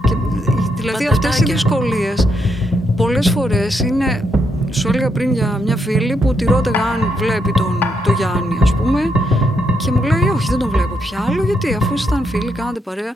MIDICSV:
0, 0, Header, 1, 3, 480
1, 0, Start_track
1, 0, Tempo, 534759
1, 38, Time_signature, 4, 2, 24, 8
1, 11453, End_track
2, 0, Start_track
2, 0, Title_t, "Taiko and cinematic ensemble drums"
2, 39, Note_on_c, 9, 47, 93
2, 39, Note_on_c, 9, 48, 70
2, 41, Note_on_c, 9, 41, 90
2, 49, Note_on_c, 9, 45, 96
2, 129, Note_off_c, 9, 47, 0
2, 129, Note_off_c, 9, 48, 0
2, 131, Note_off_c, 9, 41, 0
2, 139, Note_off_c, 9, 45, 0
2, 186, Note_on_c, 9, 48, 22
2, 276, Note_off_c, 9, 48, 0
2, 282, Note_on_c, 9, 48, 54
2, 372, Note_off_c, 9, 48, 0
2, 429, Note_on_c, 9, 48, 22
2, 430, Note_on_c, 9, 47, 94
2, 432, Note_on_c, 9, 45, 90
2, 519, Note_off_c, 9, 47, 0
2, 519, Note_off_c, 9, 48, 0
2, 522, Note_off_c, 9, 45, 0
2, 523, Note_on_c, 9, 48, 67
2, 613, Note_off_c, 9, 48, 0
2, 669, Note_on_c, 9, 48, 22
2, 759, Note_off_c, 9, 48, 0
2, 768, Note_on_c, 9, 48, 55
2, 858, Note_off_c, 9, 48, 0
2, 912, Note_on_c, 9, 48, 24
2, 1000, Note_on_c, 9, 47, 96
2, 1001, Note_off_c, 9, 48, 0
2, 1001, Note_on_c, 9, 45, 92
2, 1004, Note_on_c, 9, 41, 97
2, 1009, Note_on_c, 9, 48, 68
2, 1090, Note_off_c, 9, 47, 0
2, 1091, Note_off_c, 9, 45, 0
2, 1094, Note_off_c, 9, 41, 0
2, 1098, Note_off_c, 9, 48, 0
2, 1155, Note_on_c, 9, 48, 22
2, 1244, Note_on_c, 9, 45, 98
2, 1245, Note_off_c, 9, 48, 0
2, 1248, Note_on_c, 9, 47, 92
2, 1250, Note_on_c, 9, 48, 56
2, 1333, Note_off_c, 9, 45, 0
2, 1338, Note_off_c, 9, 47, 0
2, 1340, Note_off_c, 9, 48, 0
2, 1391, Note_on_c, 9, 48, 51
2, 1481, Note_off_c, 9, 48, 0
2, 1484, Note_on_c, 9, 45, 90
2, 1484, Note_on_c, 9, 48, 72
2, 1486, Note_on_c, 9, 47, 91
2, 1574, Note_off_c, 9, 45, 0
2, 1574, Note_off_c, 9, 48, 0
2, 1576, Note_off_c, 9, 47, 0
2, 1626, Note_on_c, 9, 48, 22
2, 1716, Note_off_c, 9, 48, 0
2, 1726, Note_on_c, 9, 48, 51
2, 1816, Note_off_c, 9, 48, 0
2, 1872, Note_on_c, 9, 48, 21
2, 1961, Note_on_c, 9, 45, 97
2, 1962, Note_off_c, 9, 48, 0
2, 1967, Note_on_c, 9, 48, 65
2, 1968, Note_on_c, 9, 41, 102
2, 2050, Note_off_c, 9, 45, 0
2, 2057, Note_off_c, 9, 48, 0
2, 2058, Note_off_c, 9, 41, 0
2, 2198, Note_on_c, 9, 45, 65
2, 2206, Note_on_c, 9, 48, 53
2, 2288, Note_off_c, 9, 45, 0
2, 2296, Note_off_c, 9, 48, 0
2, 2345, Note_on_c, 9, 45, 69
2, 2349, Note_on_c, 9, 48, 55
2, 2435, Note_off_c, 9, 45, 0
2, 2439, Note_off_c, 9, 48, 0
2, 2442, Note_on_c, 9, 48, 70
2, 2447, Note_on_c, 9, 45, 64
2, 2532, Note_off_c, 9, 48, 0
2, 2536, Note_off_c, 9, 45, 0
2, 2592, Note_on_c, 9, 45, 63
2, 2682, Note_off_c, 9, 45, 0
2, 2684, Note_on_c, 9, 45, 65
2, 2689, Note_on_c, 9, 48, 58
2, 2774, Note_off_c, 9, 45, 0
2, 2779, Note_off_c, 9, 48, 0
2, 2833, Note_on_c, 9, 45, 67
2, 2839, Note_on_c, 9, 48, 58
2, 2922, Note_off_c, 9, 45, 0
2, 2927, Note_off_c, 9, 48, 0
2, 2927, Note_on_c, 9, 48, 75
2, 2929, Note_on_c, 9, 45, 90
2, 3017, Note_off_c, 9, 48, 0
2, 3019, Note_off_c, 9, 45, 0
2, 3171, Note_on_c, 9, 45, 92
2, 3172, Note_on_c, 9, 48, 54
2, 3260, Note_off_c, 9, 45, 0
2, 3262, Note_off_c, 9, 48, 0
2, 3413, Note_on_c, 9, 45, 90
2, 3418, Note_on_c, 9, 48, 71
2, 3503, Note_off_c, 9, 45, 0
2, 3507, Note_off_c, 9, 48, 0
2, 3651, Note_on_c, 9, 45, 88
2, 3653, Note_on_c, 9, 48, 54
2, 3741, Note_off_c, 9, 45, 0
2, 3743, Note_off_c, 9, 48, 0
2, 3801, Note_on_c, 9, 48, 59
2, 3891, Note_off_c, 9, 48, 0
2, 3893, Note_on_c, 9, 41, 91
2, 3898, Note_on_c, 9, 48, 69
2, 3901, Note_on_c, 9, 47, 99
2, 3983, Note_off_c, 9, 41, 0
2, 3987, Note_off_c, 9, 48, 0
2, 3991, Note_off_c, 9, 47, 0
2, 4138, Note_on_c, 9, 48, 53
2, 4141, Note_on_c, 9, 47, 64
2, 4228, Note_off_c, 9, 48, 0
2, 4230, Note_off_c, 9, 47, 0
2, 4279, Note_on_c, 9, 47, 69
2, 4288, Note_on_c, 9, 48, 58
2, 4369, Note_off_c, 9, 47, 0
2, 4378, Note_off_c, 9, 48, 0
2, 4380, Note_on_c, 9, 47, 68
2, 4386, Note_on_c, 9, 48, 70
2, 4470, Note_off_c, 9, 47, 0
2, 4475, Note_off_c, 9, 48, 0
2, 4530, Note_on_c, 9, 47, 69
2, 4620, Note_off_c, 9, 47, 0
2, 4623, Note_on_c, 9, 48, 59
2, 4626, Note_on_c, 9, 47, 64
2, 4713, Note_off_c, 9, 48, 0
2, 4716, Note_off_c, 9, 47, 0
2, 4765, Note_on_c, 9, 47, 67
2, 4769, Note_on_c, 9, 48, 55
2, 4854, Note_off_c, 9, 47, 0
2, 4859, Note_off_c, 9, 48, 0
2, 4861, Note_on_c, 9, 47, 93
2, 4861, Note_on_c, 9, 48, 70
2, 4950, Note_off_c, 9, 47, 0
2, 4951, Note_off_c, 9, 48, 0
2, 5103, Note_on_c, 9, 47, 95
2, 5108, Note_on_c, 9, 48, 57
2, 5192, Note_off_c, 9, 47, 0
2, 5198, Note_off_c, 9, 48, 0
2, 5341, Note_on_c, 9, 47, 93
2, 5344, Note_on_c, 9, 48, 69
2, 5431, Note_off_c, 9, 47, 0
2, 5434, Note_off_c, 9, 48, 0
2, 5579, Note_on_c, 9, 47, 98
2, 5584, Note_on_c, 9, 48, 56
2, 5585, Note_on_c, 9, 41, 66
2, 5669, Note_off_c, 9, 47, 0
2, 5674, Note_off_c, 9, 41, 0
2, 5674, Note_off_c, 9, 48, 0
2, 5727, Note_on_c, 9, 48, 54
2, 5815, Note_on_c, 9, 41, 88
2, 5816, Note_off_c, 9, 48, 0
2, 5818, Note_on_c, 9, 45, 95
2, 5824, Note_on_c, 9, 48, 69
2, 5905, Note_off_c, 9, 41, 0
2, 5908, Note_off_c, 9, 45, 0
2, 5914, Note_off_c, 9, 48, 0
2, 6058, Note_on_c, 9, 37, 74
2, 6068, Note_on_c, 9, 48, 53
2, 6147, Note_off_c, 9, 37, 0
2, 6157, Note_off_c, 9, 48, 0
2, 6210, Note_on_c, 9, 48, 55
2, 6296, Note_on_c, 9, 45, 61
2, 6300, Note_off_c, 9, 48, 0
2, 6307, Note_on_c, 9, 48, 71
2, 6386, Note_off_c, 9, 45, 0
2, 6396, Note_off_c, 9, 48, 0
2, 6441, Note_on_c, 9, 45, 65
2, 6530, Note_off_c, 9, 45, 0
2, 6539, Note_on_c, 9, 48, 55
2, 6545, Note_on_c, 9, 45, 66
2, 6629, Note_off_c, 9, 48, 0
2, 6634, Note_off_c, 9, 45, 0
2, 6684, Note_on_c, 9, 48, 57
2, 6689, Note_on_c, 9, 45, 71
2, 6774, Note_off_c, 9, 48, 0
2, 6779, Note_off_c, 9, 45, 0
2, 6782, Note_on_c, 9, 48, 72
2, 6784, Note_on_c, 9, 45, 97
2, 6872, Note_off_c, 9, 48, 0
2, 6874, Note_off_c, 9, 45, 0
2, 7019, Note_on_c, 9, 37, 73
2, 7019, Note_on_c, 9, 48, 53
2, 7108, Note_off_c, 9, 48, 0
2, 7109, Note_off_c, 9, 37, 0
2, 7252, Note_on_c, 9, 45, 89
2, 7255, Note_on_c, 9, 48, 69
2, 7341, Note_off_c, 9, 45, 0
2, 7345, Note_off_c, 9, 48, 0
2, 7494, Note_on_c, 9, 45, 93
2, 7495, Note_on_c, 9, 48, 54
2, 7583, Note_off_c, 9, 45, 0
2, 7584, Note_off_c, 9, 48, 0
2, 7635, Note_on_c, 9, 48, 53
2, 7725, Note_off_c, 9, 48, 0
2, 7727, Note_on_c, 9, 48, 66
2, 7730, Note_on_c, 9, 47, 94
2, 7736, Note_on_c, 9, 45, 95
2, 7737, Note_on_c, 9, 41, 90
2, 7817, Note_off_c, 9, 48, 0
2, 7820, Note_off_c, 9, 47, 0
2, 7826, Note_off_c, 9, 45, 0
2, 7827, Note_off_c, 9, 41, 0
2, 7977, Note_on_c, 9, 48, 49
2, 8067, Note_off_c, 9, 48, 0
2, 8124, Note_on_c, 9, 48, 49
2, 8212, Note_on_c, 9, 45, 90
2, 8213, Note_off_c, 9, 48, 0
2, 8216, Note_on_c, 9, 47, 91
2, 8218, Note_on_c, 9, 48, 67
2, 8302, Note_off_c, 9, 45, 0
2, 8306, Note_off_c, 9, 47, 0
2, 8307, Note_off_c, 9, 48, 0
2, 8358, Note_on_c, 9, 47, 92
2, 8360, Note_on_c, 9, 45, 92
2, 8448, Note_off_c, 9, 47, 0
2, 8449, Note_on_c, 9, 47, 90
2, 8450, Note_off_c, 9, 45, 0
2, 8450, Note_on_c, 9, 45, 95
2, 8452, Note_on_c, 9, 48, 55
2, 8539, Note_off_c, 9, 47, 0
2, 8540, Note_off_c, 9, 45, 0
2, 8542, Note_off_c, 9, 48, 0
2, 8598, Note_on_c, 9, 48, 52
2, 8688, Note_off_c, 9, 48, 0
2, 8694, Note_on_c, 9, 47, 63
2, 8696, Note_on_c, 9, 48, 61
2, 8697, Note_on_c, 9, 45, 68
2, 8784, Note_off_c, 9, 47, 0
2, 8786, Note_off_c, 9, 48, 0
2, 8787, Note_off_c, 9, 45, 0
2, 8837, Note_on_c, 9, 45, 66
2, 8841, Note_on_c, 9, 47, 63
2, 8927, Note_off_c, 9, 45, 0
2, 8931, Note_off_c, 9, 47, 0
2, 8935, Note_on_c, 9, 45, 69
2, 8936, Note_on_c, 9, 47, 64
2, 8940, Note_on_c, 9, 48, 49
2, 9025, Note_off_c, 9, 45, 0
2, 9026, Note_off_c, 9, 47, 0
2, 9030, Note_off_c, 9, 48, 0
2, 9079, Note_on_c, 9, 45, 66
2, 9082, Note_on_c, 9, 47, 67
2, 9087, Note_on_c, 9, 48, 46
2, 9168, Note_off_c, 9, 45, 0
2, 9171, Note_off_c, 9, 47, 0
2, 9173, Note_on_c, 9, 45, 92
2, 9174, Note_on_c, 9, 47, 90
2, 9176, Note_off_c, 9, 48, 0
2, 9176, Note_on_c, 9, 48, 61
2, 9263, Note_off_c, 9, 45, 0
2, 9264, Note_off_c, 9, 47, 0
2, 9266, Note_off_c, 9, 48, 0
2, 9413, Note_on_c, 9, 41, 59
2, 9420, Note_on_c, 9, 48, 47
2, 9502, Note_off_c, 9, 41, 0
2, 9510, Note_off_c, 9, 48, 0
2, 9563, Note_on_c, 9, 48, 47
2, 9647, Note_on_c, 9, 41, 78
2, 9653, Note_off_c, 9, 48, 0
2, 9660, Note_on_c, 9, 48, 53
2, 9736, Note_off_c, 9, 41, 0
2, 9750, Note_off_c, 9, 48, 0
2, 10036, Note_on_c, 9, 48, 45
2, 10125, Note_on_c, 9, 45, 58
2, 10126, Note_off_c, 9, 48, 0
2, 10127, Note_on_c, 9, 48, 57
2, 10215, Note_off_c, 9, 45, 0
2, 10216, Note_off_c, 9, 48, 0
2, 10265, Note_on_c, 9, 45, 61
2, 10354, Note_off_c, 9, 45, 0
2, 10361, Note_on_c, 9, 45, 57
2, 10451, Note_off_c, 9, 45, 0
2, 10504, Note_on_c, 9, 45, 61
2, 10511, Note_on_c, 9, 48, 47
2, 10594, Note_off_c, 9, 45, 0
2, 10600, Note_off_c, 9, 48, 0
2, 10600, Note_on_c, 9, 45, 88
2, 10600, Note_on_c, 9, 48, 55
2, 10690, Note_off_c, 9, 45, 0
2, 10690, Note_off_c, 9, 48, 0
2, 10746, Note_on_c, 9, 48, 40
2, 10836, Note_off_c, 9, 48, 0
2, 10840, Note_on_c, 9, 41, 59
2, 10930, Note_off_c, 9, 41, 0
2, 10987, Note_on_c, 9, 48, 47
2, 11077, Note_off_c, 9, 48, 0
2, 11083, Note_on_c, 9, 48, 57
2, 11173, Note_off_c, 9, 48, 0
2, 11453, End_track
3, 0, Start_track
3, 0, Title_t, "Drums"
3, 36, Note_on_c, 9, 76, 48
3, 126, Note_off_c, 9, 76, 0
3, 423, Note_on_c, 9, 76, 39
3, 513, Note_off_c, 9, 76, 0
3, 518, Note_on_c, 9, 76, 40
3, 608, Note_off_c, 9, 76, 0
3, 1000, Note_on_c, 9, 76, 47
3, 1090, Note_off_c, 9, 76, 0
3, 1484, Note_on_c, 9, 76, 42
3, 1574, Note_off_c, 9, 76, 0
3, 1629, Note_on_c, 9, 76, 40
3, 1718, Note_off_c, 9, 76, 0
3, 1723, Note_on_c, 9, 76, 37
3, 1812, Note_off_c, 9, 76, 0
3, 5817, Note_on_c, 9, 76, 46
3, 5907, Note_off_c, 9, 76, 0
3, 6060, Note_on_c, 9, 76, 34
3, 6150, Note_off_c, 9, 76, 0
3, 6209, Note_on_c, 9, 76, 35
3, 6299, Note_off_c, 9, 76, 0
3, 6304, Note_on_c, 9, 76, 52
3, 6393, Note_off_c, 9, 76, 0
3, 6541, Note_on_c, 9, 76, 38
3, 6631, Note_off_c, 9, 76, 0
3, 6684, Note_on_c, 9, 76, 39
3, 6774, Note_off_c, 9, 76, 0
3, 6779, Note_on_c, 9, 76, 53
3, 6869, Note_off_c, 9, 76, 0
3, 7023, Note_on_c, 9, 76, 41
3, 7113, Note_off_c, 9, 76, 0
3, 7162, Note_on_c, 9, 76, 40
3, 7252, Note_off_c, 9, 76, 0
3, 7263, Note_on_c, 9, 76, 55
3, 7353, Note_off_c, 9, 76, 0
3, 7499, Note_on_c, 9, 76, 42
3, 7588, Note_off_c, 9, 76, 0
3, 7645, Note_on_c, 9, 76, 39
3, 7735, Note_off_c, 9, 76, 0
3, 7738, Note_on_c, 9, 76, 50
3, 7828, Note_off_c, 9, 76, 0
3, 7974, Note_on_c, 9, 76, 41
3, 8063, Note_off_c, 9, 76, 0
3, 8118, Note_on_c, 9, 76, 39
3, 8207, Note_off_c, 9, 76, 0
3, 8217, Note_on_c, 9, 76, 53
3, 8306, Note_off_c, 9, 76, 0
3, 8458, Note_on_c, 9, 76, 39
3, 8548, Note_off_c, 9, 76, 0
3, 8604, Note_on_c, 9, 76, 40
3, 8694, Note_off_c, 9, 76, 0
3, 8696, Note_on_c, 9, 76, 49
3, 8786, Note_off_c, 9, 76, 0
3, 8941, Note_on_c, 9, 76, 37
3, 9031, Note_off_c, 9, 76, 0
3, 9081, Note_on_c, 9, 76, 36
3, 9171, Note_off_c, 9, 76, 0
3, 9177, Note_on_c, 9, 76, 49
3, 9267, Note_off_c, 9, 76, 0
3, 9413, Note_on_c, 9, 76, 37
3, 9502, Note_off_c, 9, 76, 0
3, 9551, Note_on_c, 9, 76, 34
3, 9641, Note_off_c, 9, 76, 0
3, 9642, Note_on_c, 9, 76, 48
3, 9732, Note_off_c, 9, 76, 0
3, 10024, Note_on_c, 9, 76, 37
3, 10114, Note_off_c, 9, 76, 0
3, 10118, Note_on_c, 9, 76, 36
3, 10208, Note_off_c, 9, 76, 0
3, 10362, Note_on_c, 9, 76, 35
3, 10452, Note_off_c, 9, 76, 0
3, 10604, Note_on_c, 9, 76, 42
3, 10693, Note_off_c, 9, 76, 0
3, 10844, Note_on_c, 9, 76, 35
3, 10933, Note_off_c, 9, 76, 0
3, 11083, Note_on_c, 9, 76, 35
3, 11173, Note_off_c, 9, 76, 0
3, 11323, Note_on_c, 9, 76, 34
3, 11413, Note_off_c, 9, 76, 0
3, 11453, End_track
0, 0, End_of_file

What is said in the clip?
Και, δηλαδή αυτές οι Πατατάκια. δυσκολίες πολλές φορές είναι... Σου έλεγα πριν για μια φίλη που τη ρώταγα αν βλέπει τον, το Γιάννη ας πούμε και μου λέει όχι δεν τον βλέπω πια. Λέω γιατί αφού ήσασταν φίλοι, κάνατε παρέα.